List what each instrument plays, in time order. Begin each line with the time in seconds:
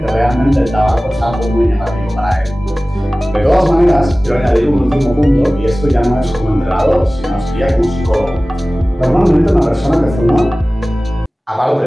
Already playing: detuned saw bass A1, felt piano A3 E4 G4 C5, ambient pad A3 E4 D5 G5 B5
0.08 synth pluck G5, cross-stick, shaker
0.30 shaker
0.53 kick, shaker
0.66 shaker
0.87 felt piano A3 E4 G4 C5, kick, shaker
0.97 synth pluck D5, cross-stick, shaker
1.11 synth pluck D5
1.18 felt piano A3 E4 G4, kick
1.22 felt piano C5
1.34 low woodblock, shaker
1.42 swell, shaker
1.65 kick
1.87 cross-stick, shaker
2.09 shaker
2.31 detuned saw bass G1, ambient pad G3, kick, shaker
2.45 shaker
2.50 ambient pad A4
2.66 felt piano G3 D4 E4, shaker
2.70 felt piano B4
2.77 cross-stick, shaker
2.95 felt piano G3 D4
3.00 felt piano E4 B4
3.13 low woodblock
3.21 synth pluck E5, shaker
3.35 low woodblock
3.44 kick
3.66 cross-stick, shaker
3.88 shaker
4.10 kick, shaker
4.24 shaker
4.45 felt piano G3 D4 E4 B4, kick, shaker
4.56 cross-stick, shaker
4.74 felt piano G3 D4
4.78 felt piano E4 B4, kick
4.92 synth pluck D5, low woodblock
5.00 shaker
5.23 synth pluck B4, kick
5.45 cross-stick, shaker
5.68 shaker
5.89 detuned saw bass F1, ambient pad F3, kick, shaker
6.04 shaker
6.10 ambient pad C4
6.24 felt piano F3 C4 E4, shaker
6.28 felt piano A4
6.35 cross-stick, shaker
6.48 ambient pad E5
6.53 felt piano F3 C4
6.58 felt piano E4 A4
6.71 low woodblock
6.79 synth pluck E5, shaker
6.93 low woodblock
7.02 kick
7.24 synth pluck G5, cross-stick, shaker
7.47 shaker
7.69 kick, shaker
7.83 shaker
8.03 felt piano F3 C4 E4, kick, shaker
8.07 felt piano A4
8.14 synth pluck D5, cross-stick, shaker
8.27 synth pluck D5
8.33 felt piano F3 C4 E4, kick
8.38 felt piano A4
8.50 low woodblock
8.59 shaker
8.79 felt piano F3 C4 E4 A4, kick
8.91 felt piano F3 C4
8.96 felt piano E4 A4
9.03 cross-stick, shaker
9.26 shaker
9.48 detuned saw bass A1, ambient pad A3, kick, shaker
9.59 ambient pad E4 C5, shaker
9.71 ambient pad B5
9.83 felt piano A3 E4 G4 C5, shaker
9.93 cross-stick, shaker
10.12 felt piano A3 E4
10.17 felt piano G4 C5
10.29 low woodblock
10.38 synth pluck E5, shaker
10.52 low woodblock
10.60 kick
10.82 cross-stick, shaker
11.05 shaker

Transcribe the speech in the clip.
que realmente el tabaco es algo muy negativo para él. De todas maneras, quiero añadir un último punto, y esto ya no es como entrenador, sino sería como psicólogo. Normalmente una persona que fuma, aparte